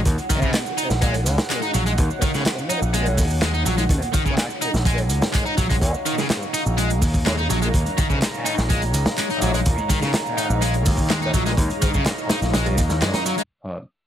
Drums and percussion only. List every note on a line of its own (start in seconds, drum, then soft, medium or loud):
0.05 kick loud
0.05 closed hi-hat medium
0.05 shaker soft
0.18 closed hi-hat soft
0.18 shaker soft
0.30 kick loud
0.30 closed hi-hat medium
0.30 open hi-hat medium
0.30 shaker medium
0.42 kick medium
0.42 shaker soft
0.53 snare loud
0.53 clap loud
0.53 closed hi-hat medium
0.53 shaker soft
0.66 shaker soft
0.78 closed hi-hat medium
0.78 open hi-hat medium
0.78 shaker medium
0.90 snare soft
0.90 shaker soft
1.02 kick loud
1.02 closed hi-hat medium
1.02 shaker soft
1.14 closed hi-hat soft
1.14 open hi-hat soft
1.14 shaker soft
1.26 closed hi-hat medium
1.26 open hi-hat medium
1.26 shaker medium
1.38 snare loud
1.38 shaker soft
1.50 clap loud
1.50 closed hi-hat medium
1.50 shaker soft
1.62 closed hi-hat soft
1.62 shaker soft
1.74 closed hi-hat medium
1.74 open hi-hat medium
1.74 shaker medium
1.86 closed hi-hat soft
1.86 shaker soft
1.98 kick loud
1.98 closed hi-hat medium
1.98 shaker soft
2.10 shaker soft
2.22 kick loud
2.22 closed hi-hat medium
2.22 open hi-hat medium
2.22 shaker medium
2.34 snare soft
2.34 shaker soft
2.45 snare loud
2.45 clap loud
2.45 closed hi-hat medium
2.45 shaker soft
2.58 shaker soft
2.69 closed hi-hat medium
2.69 open hi-hat medium
2.69 shaker medium
2.82 shaker soft
2.94 closed hi-hat medium
2.94 shaker soft
3.06 closed hi-hat soft
3.06 shaker soft
3.17 kick loud
3.17 open hi-hat medium
3.17 shaker medium
3.30 shaker soft
3.42 snare loud
3.42 clap loud
3.42 closed hi-hat medium
3.42 shaker soft
3.54 shaker soft
3.66 closed hi-hat medium
3.66 open hi-hat medium
3.66 shaker medium
3.78 closed hi-hat soft
3.78 shaker soft
3.89 kick loud
3.89 closed hi-hat medium
3.89 shaker soft
4.02 closed hi-hat soft
4.02 shaker soft
4.14 kick loud
4.14 closed hi-hat medium
4.14 open hi-hat medium
4.14 shaker medium
4.26 kick medium
4.26 shaker soft
4.38 snare loud
4.38 clap loud
4.38 closed hi-hat medium
4.38 shaker soft
4.50 shaker soft
4.62 closed hi-hat medium
4.62 open hi-hat medium
4.62 shaker medium
4.74 snare soft
4.74 shaker soft
4.85 kick loud
4.85 closed hi-hat medium
4.85 shaker soft
4.98 closed hi-hat soft
4.98 open hi-hat soft
4.98 shaker soft
5.10 closed hi-hat medium
5.10 open hi-hat medium
5.10 shaker medium
5.22 snare loud
5.22 shaker soft
5.34 kick loud
5.34 clap loud
5.34 closed hi-hat medium
5.34 shaker soft
5.46 shaker soft
5.58 kick medium
5.58 closed hi-hat medium
5.58 open hi-hat medium
5.58 shaker medium
5.70 kick loud
5.70 closed hi-hat medium
5.70 shaker soft
5.81 kick loud
5.81 closed hi-hat medium
5.81 shaker soft
5.94 shaker soft
6.06 closed hi-hat medium
6.06 open hi-hat medium
6.06 shaker medium
6.18 snare soft
6.18 shaker soft
6.30 snare loud
6.30 clap loud
6.30 closed hi-hat medium
6.30 shaker soft
6.42 shaker soft
6.54 closed hi-hat medium
6.54 open hi-hat medium
6.54 shaker medium
6.66 shaker soft
6.78 closed hi-hat medium
6.78 shaker soft
6.90 closed hi-hat soft
6.90 shaker soft
7.02 kick medium
7.02 open hi-hat medium
7.02 shaker medium
7.14 kick medium
7.14 shaker soft
7.26 snare loud
7.26 clap loud
7.26 closed hi-hat medium
7.26 shaker soft
7.38 shaker soft
7.50 closed hi-hat medium
7.50 open hi-hat medium
7.50 shaker medium
7.62 closed hi-hat soft
7.62 shaker soft
7.74 kick loud
7.74 closed hi-hat medium
7.74 shaker soft
7.86 closed hi-hat soft
7.86 shaker soft
7.98 kick loud
7.98 closed hi-hat medium
7.98 open hi-hat medium
7.98 shaker medium
8.10 kick medium
8.10 shaker soft
8.22 snare loud
8.22 clap loud
8.22 closed hi-hat medium
8.22 shaker soft
8.34 shaker soft
8.46 closed hi-hat medium
8.46 open hi-hat medium
8.46 shaker medium
8.58 snare soft
8.58 shaker soft
8.70 kick loud
8.70 closed hi-hat medium
8.70 shaker soft
8.82 closed hi-hat soft
8.82 open hi-hat soft
8.82 shaker soft
8.94 closed hi-hat medium
8.94 open hi-hat medium
8.94 shaker medium
9.06 snare loud
9.06 shaker soft
9.18 clap loud
9.18 closed hi-hat medium
9.18 shaker soft
9.30 closed hi-hat soft
9.30 shaker soft
9.42 closed hi-hat medium
9.42 open hi-hat medium
9.42 shaker medium
9.54 closed hi-hat soft
9.54 shaker soft
9.66 kick loud
9.66 closed hi-hat medium
9.66 shaker soft
9.78 shaker soft
9.89 kick medium
9.89 closed hi-hat medium
9.89 open hi-hat medium
9.89 shaker medium
10.02 snare soft
10.02 shaker soft
10.14 snare loud
10.14 clap loud
10.14 closed hi-hat medium
10.14 shaker soft
10.26 shaker soft
10.38 closed hi-hat medium
10.38 open hi-hat medium
10.38 shaker medium
10.50 shaker soft
10.62 closed hi-hat loud
10.62 shaker soft
10.74 closed hi-hat soft
10.74 shaker soft
10.86 kick loud
10.86 open hi-hat medium
10.86 shaker medium
10.97 kick medium
10.97 shaker soft
11.10 snare loud
11.10 clap loud
11.10 closed hi-hat medium
11.10 shaker soft
11.22 shaker soft
11.34 kick medium
11.34 closed hi-hat medium
11.34 open hi-hat medium
11.34 shaker medium
11.46 snare soft
11.46 shaker soft
11.57 kick loud
11.57 closed hi-hat medium
11.57 shaker soft
11.70 closed hi-hat soft
11.70 shaker soft
11.82 kick loud
11.82 closed hi-hat medium
11.82 open hi-hat medium
11.82 shaker medium
11.94 kick medium
11.94 shaker soft
12.06 snare loud
12.06 clap loud
12.06 closed hi-hat medium
12.06 shaker soft
12.18 shaker soft
12.29 snare loud
12.29 closed hi-hat medium
12.29 open hi-hat medium
12.29 shaker medium
12.42 snare soft
12.42 shaker soft
12.54 snare loud
12.54 closed hi-hat medium
12.54 shaker soft
12.66 open hi-hat medium
12.66 shaker soft
12.78 kick medium
12.78 closed hi-hat medium
12.78 open hi-hat medium
12.78 shaker medium
12.89 snare soft
12.89 shaker soft
13.02 snare loud
13.02 clap loud
13.02 closed hi-hat medium
13.02 shaker soft
13.13 snare loud
13.13 closed hi-hat medium
13.13 shaker soft
13.26 closed hi-hat medium
13.26 open hi-hat medium
13.26 shaker medium
13.38 closed hi-hat soft
13.38 shaker soft